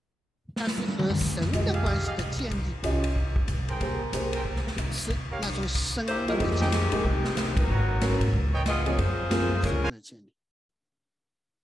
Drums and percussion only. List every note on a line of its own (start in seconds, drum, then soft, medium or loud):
0.56 snare medium
0.67 snare medium
0.78 high tom medium
0.88 high tom medium
0.99 mid tom medium
1.10 floor tom medium
1.21 kick soft
1.21 ride soft
1.41 snare soft
1.53 hi-hat pedal medium
1.53 ride medium
1.74 ride soft
1.86 kick soft
1.86 ride soft
2.19 hi-hat pedal soft
2.19 ride medium
2.39 ride soft
2.51 kick soft
2.51 ride soft
2.84 hi-hat pedal medium
2.84 ride medium
3.04 ride medium
3.16 kick soft
3.36 kick medium
3.48 hi-hat pedal soft
3.48 ride soft
3.68 ride soft
3.81 kick soft
3.81 ride soft
4.13 hi-hat pedal medium
4.13 ride medium
4.33 ride medium
4.45 kick soft
4.56 snare soft
4.67 snare soft
4.78 hi-hat pedal soft
4.78 ride medium
4.98 ride soft
5.10 kick soft
5.10 ride soft
5.42 hi-hat pedal medium
5.42 ride medium
5.63 ride soft
5.75 kick soft
5.75 ride soft
6.07 hi-hat pedal medium
6.07 ride medium
6.28 ride soft
6.40 kick soft
6.40 ride soft
6.51 snare soft
6.61 snare soft
6.72 snare medium
6.72 hi-hat pedal soft
6.72 ride medium
6.92 ride medium
7.05 kick soft
7.25 snare medium
7.37 snare medium
7.37 hi-hat pedal medium
7.37 ride medium
7.57 kick medium
7.57 ride medium
8.01 snare medium
8.01 hi-hat pedal medium
8.01 ride medium
8.21 ride medium
8.34 kick soft
8.66 snare medium
8.66 hi-hat pedal soft
8.66 ride medium
8.86 ride soft
8.98 kick soft
8.98 ride medium
9.31 snare medium
9.31 hi-hat pedal medium
9.31 ride medium
9.63 kick soft
9.63 ride medium